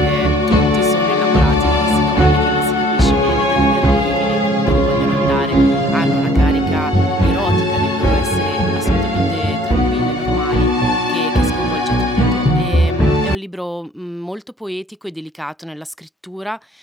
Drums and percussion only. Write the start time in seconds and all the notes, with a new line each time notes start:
0.51 taiko
1.35 taiko
2.17 taiko
2.99 taiko
3.83 taiko
4.68 taiko
5.52 taiko
6.37 taiko
6.93 taiko low-mid
7.21 taiko
7.49 taiko low-mid
7.76 taiko low-mid
8.04 taiko
8.60 taiko low-mid
8.87 taiko
9.15 taiko low-mid
9.43 taiko low-mid
9.71 taiko
10.53 taiko
11.36 taiko
12.18 taiko high
12.45 taiko mid
12.73 taiko low
13.00 taiko